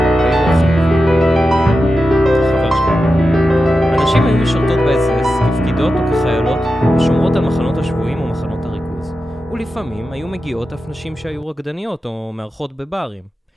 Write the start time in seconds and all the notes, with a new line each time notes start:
Already playing: B1 F#2 D#4 F#4 A4
0.04 D#5
0.19 F#5
0.32 A5
0.47 E2
0.62 B2
0.77 E4
0.91 G4
1.07 B4
1.21 E5
1.36 G5
1.51 B5
1.66 C2
1.81 G2
1.97 E4
2.11 G4
2.26 C5
2.42 E5
2.57 G5
2.71 C6
2.87 A1
3.03 E2
3.18 E4
3.34 G4
3.50 C5
3.66 E5
3.82 G5
3.98 C6
4.14 B1
4.30 B2
4.46 E4
4.63 G4
4.78 B4
4.94 E5
5.09 G5
5.24 B5
5.41 B1
5.58 F#2
5.77 D#4
5.94 F#4
6.12 A4
6.29 D#5
6.46 F#5
6.65 A5
6.81 E1 B1 E3 G#3 B3 E4